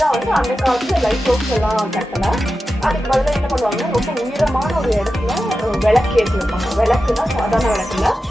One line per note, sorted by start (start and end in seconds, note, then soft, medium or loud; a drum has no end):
0.00 1.54 A#3 medium
0.00 4.88 D#4 medium
0.00 4.88 G4 loud
0.00 1.53 D5 medium
0.00 open hi-hat loud
0.00 cabasa medium
0.13 0.42 G3 medium
0.13 0.42 A#3 medium
0.13 0.42 C4 medium
0.13 0.42 D#4 medium
0.13 0.42 G4 medium
0.13 0.33 D#5 medium
0.13 0.33 G5 loud
0.13 closed hi-hat medium
0.13 cabasa soft
0.22 cross-stick loud
0.22 cabasa soft
0.36 0.43 A#1 loud
0.36 closed hi-hat medium
0.44 0.53 G3 medium
0.44 0.53 A#3 medium
0.44 0.53 C4 medium
0.44 0.53 D#4 medium
0.44 0.53 F4 loud
0.44 open hi-hat loud
0.44 cabasa medium
0.59 0.71 C5 medium
0.59 0.71 D#5 medium
0.59 kick medium
0.59 cross-stick medium
0.59 closed hi-hat medium
0.59 cabasa soft
0.67 snare medium
0.67 reverse cymbal medium
0.67 cabasa soft
0.81 snare medium
0.81 closed hi-hat medium
0.89 1.02 C2 loud
0.89 1.06 A#4 medium
0.89 1.06 D5 medium
0.89 kick loud
0.89 open hi-hat loud
0.89 cabasa medium
0.97 snare medium
1.03 1.22 G1 medium
1.03 closed hi-hat medium
1.03 cabasa soft
1.11 1.22 G3 medium
1.11 1.22 A#3 medium
1.11 1.22 C4 medium
1.11 1.22 D#4 medium
1.11 1.22 F4 medium
1.11 cross-stick loud
1.11 snare medium
1.11 cabasa soft
1.25 1.55 C2 loud
1.25 1.54 G3 medium
1.25 1.54 A#3 medium
1.25 1.54 C4 medium
1.25 1.39 D#4 medium
1.25 1.54 D#4 medium
1.25 1.54 A#4 loud
1.25 1.39 C5 medium
1.25 snare loud
1.25 closed hi-hat soft
1.34 open hi-hat loud
1.34 cabasa medium
1.41 snare loud
1.48 closed hi-hat medium
1.48 cabasa soft
1.56 1.69 F1 loud
1.56 1.90 F3 medium
1.56 1.89 G#3 medium
1.56 6.90 G#3 medium
1.56 6.89 C4 medium
1.56 1.90 C4 medium
1.56 1.90 D#4 medium
1.56 1.90 F4 medium
1.56 1.73 G#4 medium
1.56 1.73 C5 loud
1.56 kick loud
1.56 cabasa soft
1.71 closed hi-hat soft
1.79 open hi-hat loud
1.79 cabasa medium
1.92 2.01 F3 medium
1.92 2.01 G#3 medium
1.92 2.01 C4 medium
1.92 2.01 D#4 medium
1.92 2.01 F4 medium
1.92 2.00 G#4 medium
1.92 2.00 C5 medium
1.92 closed hi-hat medium
1.92 cabasa soft
2.01 cross-stick loud
2.01 cabasa soft
2.15 2.22 D#1 loud
2.15 2.28 F4 medium
2.15 2.28 D5 medium
2.15 closed hi-hat soft
2.23 2.44 F3 medium
2.23 2.44 G#3 medium
2.23 2.44 C4 medium
2.23 2.44 D#4 medium
2.23 2.44 F4 medium
2.23 kick loud
2.23 open hi-hat loud
2.23 cabasa medium
2.38 kick medium
2.38 cross-stick medium
2.38 closed hi-hat medium
2.38 cabasa soft
2.45 2.54 F3 medium
2.45 2.54 G#3 medium
2.45 2.54 C4 medium
2.45 2.54 D#4 medium
2.45 2.63 F4 medium
2.45 2.54 G4 medium
2.45 2.63 D5 loud
2.45 cabasa soft
2.60 closed hi-hat medium
2.68 2.77 F3 medium
2.68 2.77 G#3 medium
2.68 2.77 C4 medium
2.68 2.77 D#4 medium
2.68 2.77 F4 loud
2.68 kick loud
2.68 cross-stick medium
2.68 open hi-hat loud
2.68 cabasa medium
2.83 3.11 F1 medium
2.83 closed hi-hat medium
2.83 cabasa soft
2.90 2.99 F3 medium
2.90 2.99 G#3 medium
2.90 2.99 C4 medium
2.90 2.99 D#4 medium
2.90 2.99 F4 medium
2.90 cross-stick loud
2.90 cabasa soft
3.05 3.18 G#4 medium
3.05 3.18 F5 medium
3.13 3.47 F1 medium
3.13 open hi-hat loud
3.13 cabasa medium
3.27 cross-stick medium
3.27 closed hi-hat medium
3.27 cabasa soft
3.35 3.44 F3 medium
3.35 3.44 G#3 medium
3.35 3.44 C4 medium
3.35 3.44 D#4 medium
3.35 3.52 F4 medium
3.35 3.44 F4 medium
3.35 3.52 D5 medium
3.35 kick loud
3.35 cabasa soft
3.50 3.57 C2 medium
3.50 closed hi-hat soft
3.58 open hi-hat loud
3.58 cabasa medium
3.71 4.01 F3 medium
3.71 4.01 G#3 medium
3.71 4.01 C4 medium
3.71 4.01 D#4 medium
3.71 4.01 F4 medium
3.71 3.91 F4 medium
3.71 3.91 D5 loud
3.71 closed hi-hat medium
3.71 cabasa soft
3.80 cross-stick loud
3.80 cabasa soft
3.95 4.02 D#1 loud
3.95 closed hi-hat medium
4.02 4.11 F3 medium
4.02 4.11 G#3 medium
4.02 4.11 C4 medium
4.02 4.11 D#4 medium
4.02 4.11 F4 loud
4.02 open hi-hat medium
4.02 cabasa medium
4.17 4.30 F4 medium
4.17 4.30 D5 loud
4.17 cross-stick medium
4.17 closed hi-hat medium
4.17 cabasa soft
4.25 cabasa soft
4.39 4.46 F1 loud
4.39 closed hi-hat soft
4.47 4.91 F3 medium
4.47 4.91 G#3 medium
4.47 4.91 C4 medium
4.47 4.91 D#4 medium
4.47 4.91 F4 loud
4.47 4.64 G#4 medium
4.47 4.64 C5 medium
4.47 kick loud
4.47 cross-stick medium
4.47 open hi-hat loud
4.47 cabasa medium
4.62 closed hi-hat medium
4.62 cabasa soft
4.70 cross-stick loud
4.70 cabasa soft
4.84 5.13 A#1 loud
4.84 4.97 F4 medium
4.84 4.97 G#4 medium
4.92 6.92 D4 medium
4.92 6.92 F4 medium
4.92 open hi-hat medium
4.92 cabasa medium
5.06 cross-stick medium
5.06 closed hi-hat medium
5.06 cabasa soft
5.14 5.27 A#1 loud
5.14 5.48 F3 medium
5.14 5.48 G#3 medium
5.14 5.48 A#3 medium
5.14 5.48 D4 medium
5.14 5.48 F4 medium
5.14 5.31 A#4 medium
5.14 5.32 D5 loud
5.14 kick loud
5.14 cabasa soft
5.29 closed hi-hat soft
5.37 open hi-hat loud
5.37 cabasa medium
5.50 5.59 F3 medium
5.50 5.59 G#3 medium
5.50 5.59 A#3 medium
5.50 5.59 D4 medium
5.50 5.59 F4 medium
5.50 5.58 A#4 medium
5.50 5.58 D5 loud
5.50 closed hi-hat medium
5.50 cabasa soft
5.59 cross-stick loud
5.59 cabasa soft
5.74 5.81 G#1 loud
5.74 5.86 A#4 medium
5.74 5.86 D5 medium
5.74 closed hi-hat soft
5.81 6.02 F3 medium
5.81 6.02 G#3 medium
5.81 6.02 A#3 medium
5.81 6.02 D4 medium
5.81 6.02 F4 medium
5.81 kick loud
5.81 open hi-hat medium
5.81 cabasa medium
5.96 kick medium
5.96 cross-stick medium
5.96 closed hi-hat medium
5.96 cabasa soft
6.03 6.13 F3 medium
6.03 6.13 G#3 medium
6.03 6.13 A#3 medium
6.03 6.13 D4 medium
6.03 6.13 G4 medium
6.03 6.21 A#4 medium
6.03 6.21 D5 loud
6.03 cabasa soft
6.18 closed hi-hat medium
6.26 6.35 F3 medium
6.26 6.35 G#3 medium
6.26 6.35 A#3 medium
6.26 6.35 D4 medium
6.26 6.35 F4 loud
6.26 kick loud
6.26 cross-stick medium
6.26 open hi-hat loud
6.26 cabasa medium
6.41 6.70 A#1 medium
6.41 closed hi-hat medium
6.41 cabasa soft
6.48 6.57 F3 medium
6.48 6.57 G#3 medium
6.48 6.57 A#3 medium
6.48 6.57 D4 medium
6.48 6.57 F4 medium
6.48 cross-stick loud
6.48 cabasa soft
6.63 6.76 A#4 medium
6.63 6.76 G5 medium
6.71 7.05 C2 medium
6.71 open hi-hat loud
6.71 cabasa medium
6.86 cross-stick medium
6.86 closed hi-hat medium
6.86 cabasa soft
6.93 7.02 G3 medium
6.93 8.10 A#3 medium
6.93 7.02 A#3 medium
6.93 7.02 C4 medium
6.93 8.10 D#4 medium
6.93 7.02 D#4 medium
6.93 8.10 G4 loud
6.93 7.02 G4 medium
6.93 7.11 C5 medium
6.93 8.10 D5 medium
6.93 7.11 D#5 medium
6.93 kick loud
6.93 cabasa soft
7.08 7.15 G1 medium
7.08 closed hi-hat soft
7.16 open hi-hat loud
7.16 cabasa medium
7.30 7.59 G3 medium
7.30 7.59 A#3 medium
7.30 7.59 C4 medium
7.30 7.59 D#4 medium
7.30 7.59 G4 medium
7.30 7.49 C5 medium
7.30 7.49 D#5 loud
7.30 closed hi-hat medium
7.30 cabasa soft
7.39 cross-stick loud
7.39 cabasa soft
7.53 7.60 A#1 loud
7.53 closed hi-hat soft
7.60 7.69 G3 medium
7.60 7.69 A#3 medium
7.60 7.69 C4 medium
7.60 7.69 D#4 medium
7.60 7.69 F4 loud
7.60 open hi-hat medium
7.60 cabasa medium
7.75 7.88 C5 medium
7.75 7.88 D#5 medium
7.75 cross-stick medium
7.75 closed hi-hat medium
7.75 cabasa soft
7.83 cabasa soft
7.98 8.05 C2 loud
7.98 closed hi-hat medium
8.05 8.10 G3 medium
8.05 8.10 A#3 medium
8.05 8.10 C4 medium
8.05 8.10 D#4 medium
8.05 8.10 G4 loud
8.05 8.10 A#4 medium
8.05 8.10 D5 medium
8.05 kick loud
8.05 cross-stick medium
8.05 open hi-hat loud
8.05 cabasa medium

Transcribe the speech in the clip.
தான் வந்து அந்த காலத்தில் லைட் ஹவுஸ் எல்லாம் கட்டலை. அதுக்கு பதிலாக என்ன பண்ணுவாங்கன்னா ரொம்ப உயரமான ஒரு இடத்துல விளக்கு ஏற்றி வைப்பாங்க. விளக்குனா சாதாரண விளக்குல